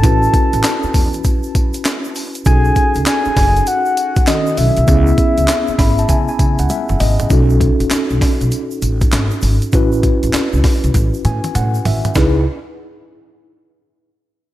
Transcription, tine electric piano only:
0.02 C#4 E4 F#4 B4
2.46 C#4 D#4 F#4 A4
4.27 D#3 C#4 F#4 A4
4.87 B3 C#4 E4 G#4
5.79 B5
5.99 A5
6.09 G#5
6.29 G#5
6.59 F#5
6.70 E5
7.00 D#5
7.30 C#4 D#4 F#4 A4
9.72 C#4 E4 F#4 B4
11.25 G#5
11.55 F#5
11.86 E5
12.16 D#4 E4 G#4 B4

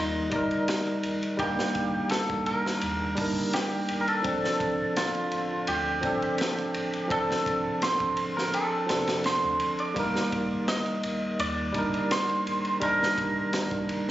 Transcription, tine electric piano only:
Already playing: G3 D#4 A#4 D5
0.30 G3 D#4 D5
0.36 A#4
1.37 G3 D4 D#4
1.43 A#3
3.15 G3 D4
3.19 D#4 A#4
4.22 F3 C4 D4
4.28 A4
6.01 F3 C4
6.05 D4 A4
7.08 F3 C4 D4
7.14 A4
8.86 F3 C4 D4
8.92 A4
9.94 G3 A#3
9.98 D#4 A#4
11.72 G3 D4 D#4
11.78 A#4
12.80 G3 D4 D#4
12.86 A#4

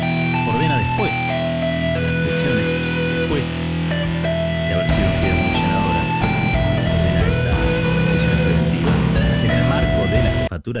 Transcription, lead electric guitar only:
0.03 G5
0.34 A5
0.99 G5
1.30 E5
1.63 E5
1.95 B4
3.91 D5
4.25 E5
4.91 E5
5.24 G5
5.55 A5
6.22 G5
6.54 E5
6.78 D5
6.87 E5
7.21 B4
9.16 D5
9.49 E5
10.16 E5

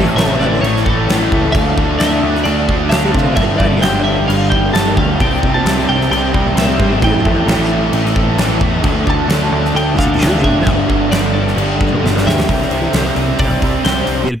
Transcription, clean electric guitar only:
Already playing: C#5
0.16 E5
0.40 D5
0.61 C#5
0.85 A4
1.52 F5
1.99 E5
2.44 D5
2.89 F5
3.36 E5
3.58 D5
3.82 G5
4.04 E5
4.28 F5
4.50 G5
4.73 A5
4.97 F5
5.21 G5
5.54 A5
5.89 G5
6.11 G5
6.59 E5
7.04 G5
9.10 A5
9.76 G5
9.98 F5
10.44 E5
11.12 D5
11.33 A4
12.27 E5
13.39 D5
13.84 C5

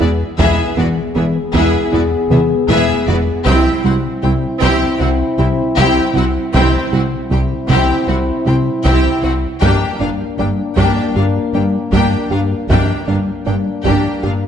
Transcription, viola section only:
0.00 B3 E4
0.39 B3 E4
0.78 B3 E4
1.16 B3 E4
1.55 B3 E4
1.92 B3 E4
2.31 B3 E4
2.69 B3 E4
3.08 B3 E4
3.46 C4 E4
3.85 C4 E4
4.23 C4 E4
4.62 C4 E4
5.01 C4 E4
5.39 C4 E4
5.78 C4 E4
6.16 C4 E4
6.55 C4 E4
6.93 C4 E4
7.32 C4 E4
7.70 C4 E4
8.09 C4 E4
8.47 C4 E4
8.86 C4 E4
9.24 C4 E4
9.62 A#3 D4
10.01 A#3 D4
10.40 A#3 D4
10.78 A#3 D4
11.17 A#3 D4
11.55 A#3 D4
11.93 A#3 D4
12.31 A#3 D4
12.70 A#3 D4
13.08 A#3 D4
13.46 A#3 D4
13.85 A#3 D4
14.24 A#3 D4

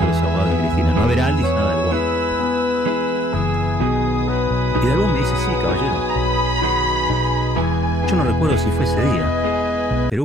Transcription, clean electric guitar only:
0.00 E3 G#3 B3 E4 G#4
0.48 B3 E4 G#4
0.96 E3 G#3 B3 E4 G#4
1.43 B3 E4 G#4
1.90 G#3 B3 E4 G#4
2.85 E3 G#3 B3 E4 G#4
3.33 B3 E4 G#4
3.80 B2 D#3 F#3 B3 D#4 G#4
4.27 F#3 B3 D#4 G#4
4.74 B2 D#3 F#3 B3 D#4 G#4
5.21 F#3 B3 D#4 G#4
5.68 F#3 B3 D#4 G#4
6.62 B2 D#3 F#3 B3 D#4 G#4
7.09 F#3 B3 D#4 G#4
7.56 E3 G#3 B3 E4 G#4
8.03 B3 E4 G#4
8.50 E3 G#3 B3 E4 G#4
8.97 B3 E4 G#4
9.43 G#3 B3 E4 G#4

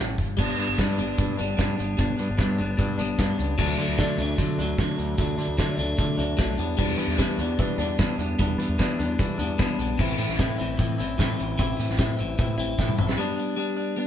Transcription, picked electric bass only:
Already playing: A1
0.18 G1
0.38 G1
0.58 G2
0.68 G1
0.79 G2
0.98 G1
1.18 G2
1.38 G1
1.59 G2
1.79 G1
1.99 G1
2.20 G2
2.29 G1
2.39 G2
2.59 G1
2.79 G2
2.98 G1
3.19 G2
3.39 C#2
3.58 D2
3.78 D3
3.88 D2
3.99 D3
4.18 D2
4.38 D3
4.58 D2
4.79 D3
4.98 D2
5.18 D2
5.38 D3
5.47 D2
5.58 D3
5.78 D2
5.98 D3
6.18 D2
6.38 B1
6.58 E2
6.79 E2
6.98 E3
7.07 E2
7.18 E3
7.38 E2
7.59 E3
7.78 E2
7.99 E3
8.18 E2
8.40 E2
8.59 E3
8.69 E2
8.79 E3
8.99 E2
9.19 E3
9.39 E2
9.59 E3
9.78 A#1
9.99 A1
10.18 A2
10.28 A1
10.39 A2
10.59 A1
10.79 A2
10.99 A1
11.19 A2
11.40 A1
11.59 A1
11.79 A2
11.89 A1
11.99 A2
12.19 A1
12.39 A2
12.58 A1
12.78 A2
12.98 A1

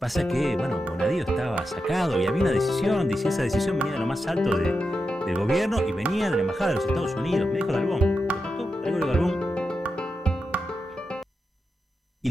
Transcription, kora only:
0.15 F3
0.31 C5
0.44 A4
0.59 C4
0.71 A4
0.99 C4 A4
1.28 C4
1.56 C5
1.71 A4
2.00 D5
2.12 C4
2.28 G4
2.40 C3
2.56 G4
2.68 E4
2.84 G3
3.25 G3 E4
3.53 G3
3.81 G4
3.96 E4
4.24 A4
4.36 G3
4.52 D4
4.65 F3
4.80 C5
4.93 A4
5.08 C4
5.21 A4
5.49 C4 A4
5.78 C4
6.05 C5
6.21 A4
6.48 D5
6.61 C4
6.76 G4
6.88 C3
7.04 G4
7.17 E4
7.32 G3
7.73 G3 E4
8.01 G3
8.29 G4
8.44 E4
8.73 A4
8.85 G3
9.01 D4
9.14 F3
9.29 C5
9.41 A4
9.57 C4
9.70 A4
9.98 C4 A4
10.26 C4
10.54 C5
10.69 A4
10.97 D5
11.10 C4

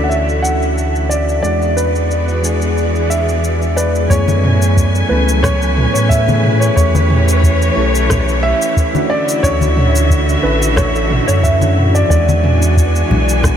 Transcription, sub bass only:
Already playing: D2
1.44 E2
4.10 F#2
5.10 C#2
5.95 A2
6.77 E2
7.77 B1
9.44 D2
10.44 A1
11.28 F#2
12.10 E2
13.10 B1

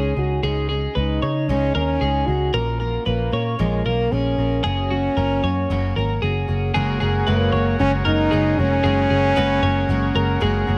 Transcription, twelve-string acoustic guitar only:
Already playing: G#3 C#4 D#4 G#4
0.16 C#4 D#4 G#4
0.43 C#3 G#3 C#4 D#4 G#4
0.69 C#4 D#4 G#4
0.95 G#3 C#4 D#4 G#4
1.22 C#4 D#4 G#4
1.49 C#3 G#3 C#4 D#4 G#4
1.75 C#4 D#4 G#4
2.01 G#3 C#4 D#4 G#4
2.28 C#4 D#4 G#4
2.53 A#2 F3 A#3 C#4 F4 A#4
2.79 A#3 C#4 F4 A#4
3.05 A#3 C#4 F4 A#4
3.32 A#3 C#4 F4 A#4
3.59 A#2 F3 A#3 C#4 F4 A#4
3.85 A#3 C#4 F4 A#4
4.12 A#3 C#4 F4 A#4
4.38 A#3 C#4 F4 A#4
4.64 F#2 C#3 F#3 A#3 C#4 F#4
4.90 F#3 A#3 C#4 F#4
5.17 F#3 A#3 C#4 F#4
5.44 F#3 A#3 C#4 F#4
5.70 F#2 C#3 F#3 A#3 C#4 F#4
5.97 F#3 A#3 C#4 F#4
6.22 F#3 A#3 C#4 F#4
6.48 F#3 A#3 C#4 F#4
6.75 F#2 C#3 G#3 A#3 C#4 F#4
7.00 G#3 A#3 C#4 F#4
7.27 F#2 C#3 G#3 A#3 C#4 F#4
7.52 G#3 A#3 C#4 F#4
7.79 G#3 A#3 C#4 F#4
8.05 G#3 A#3 C#4 F#4
8.32 F#2 C#3 G#3 A#3 C#4 F#4
8.59 G#3 A#3 C#4 F#4
8.84 F#2 C#3 G#3 A#3 C#4 F#4
9.10 G#3 A#3 C#4 F#4
9.36 F#2 C#3 G#3 A#3 C#4 F#4
9.62 G#3 A#3 C#4 F#4
9.89 G#3 A#3 C#4 F#4
10.15 G#3 A#3 C#4 F#4
10.40 F#2 C#3 G#3 A#3 C#4 F#4
10.67 G#3 A#3 C#4 F#4

